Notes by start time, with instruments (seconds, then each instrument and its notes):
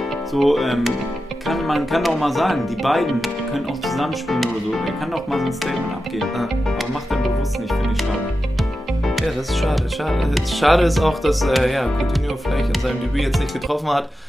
Already playing: grand piano G3 C4 E4 A4
0.12 clean electric guitar D4
0.42 clean electric guitar C4
0.57 grand piano G3 C4 E4 A4, muted clean electric guitar stroke
0.72 clean electric guitar A3
0.86 grand piano G3 C4 E4 A4, finger snap
1.01 clean electric guitar A3
1.16 muted clean electric guitar stroke
1.31 clean electric guitar C4
1.46 grand piano G3 A#3 D4 A#4, clean electric guitar G3
1.61 muted clean electric guitar stroke
1.76 clean electric guitar C4
1.90 grand piano G3 A#3 D4 A#4
2.05 clean electric guitar A#3, finger snap
2.20 muted clean electric guitar stroke
2.35 grand piano G3 A#3 D4 A#4
2.50 clean electric guitar D4
2.80 clean electric guitar C4
2.94 grand piano G3 A#3 D4 A#4, muted clean electric guitar stroke
3.09 clean electric guitar A#3
3.24 grand piano G3 A#3 D4 A#4, finger snap
3.39 clean electric guitar A#3
3.54 muted clean electric guitar stroke
3.69 clean electric guitar C4
3.83 grand piano F3 A3 C4 A4, clean electric guitar F4
3.98 muted clean electric guitar stroke
4.13 clean electric guitar C4
4.28 grand piano F3 A3 C4 A4
4.43 clean electric guitar A3, finger snap
4.58 muted clean electric guitar stroke
4.72 grand piano F3 A3 C4 A4
4.87 clean electric guitar D4
5.17 clean electric guitar C4
5.32 grand piano F3 A3 C4 A4, muted clean electric guitar stroke
5.47 clean electric guitar A3
5.61 grand piano F3 A3 C4 A4, finger snap
5.77 clean electric guitar A3
5.91 muted clean electric guitar stroke
6.06 clean electric guitar C4
6.21 grand piano G3 A#3 D4 A#4, clean electric guitar G3
6.36 muted clean electric guitar stroke
6.51 sub bass G1, clean electric guitar C4
6.65 grand piano G3 A#3 D4 A#4
6.81 clean electric guitar A#3, finger snap
6.95 muted clean electric guitar stroke
7.10 sub bass G1, grand piano G3 A#3 D4 A#4
7.25 clean electric guitar D4
7.55 clean electric guitar C4
7.69 sub bass G1, grand piano G3 A#3 D4 A#4, muted clean electric guitar stroke
7.85 clean electric guitar A#3
7.99 grand piano G3 A#3 D4 E4, finger snap
8.14 clean electric guitar A#3
8.29 sub bass G1, muted clean electric guitar stroke
8.44 clean electric guitar C4
8.58 grand piano G3 C4 E4 A4, clean electric guitar A3, kick
8.74 muted clean electric guitar stroke
8.88 sub bass A1, clean electric guitar C4
9.03 grand piano G3 C4 E4 A4
9.18 clean electric guitar A3, finger snap, kick
9.33 muted clean electric guitar stroke
9.48 sub bass A1, grand piano G3 C4 E4 A4
9.63 clean electric guitar D4
9.78 kick
9.92 clean electric guitar C4
10.07 sub bass A1, grand piano G3 C4 E4 A4, muted clean electric guitar stroke
10.22 clean electric guitar A3
10.37 grand piano G3 C4 E4 G4, finger snap, kick
10.52 clean electric guitar A3
10.67 sub bass A1, muted clean electric guitar stroke
10.82 clean electric guitar C4
10.96 grand piano G3 A#3 D4 A#4, clean electric guitar G3, kick
11.11 muted clean electric guitar stroke
11.26 sub bass G1, clean electric guitar C4
11.41 grand piano G3 A#3 D4 A#4
11.56 clean electric guitar A#3, finger snap, kick
11.71 muted clean electric guitar stroke
11.85 sub bass G1, grand piano G3 A#3 D4 E4
12.00 clean electric guitar D4
12.15 kick
12.30 clean electric guitar C4
12.45 sub bass G1, grand piano G3 A#3 D4 A#4, muted clean electric guitar stroke
12.60 clean electric guitar A#3
12.74 grand piano G3 A#3 D4 A#4, finger snap, kick
12.89 clean electric guitar A#3
13.04 sub bass G1, muted clean electric guitar stroke
13.19 clean electric guitar C4
13.34 grand piano F3 A3 C4 A4, clean electric guitar F4, kick
13.49 muted clean electric guitar stroke, closed hi-hat
13.64 sub bass F1, clean electric guitar C4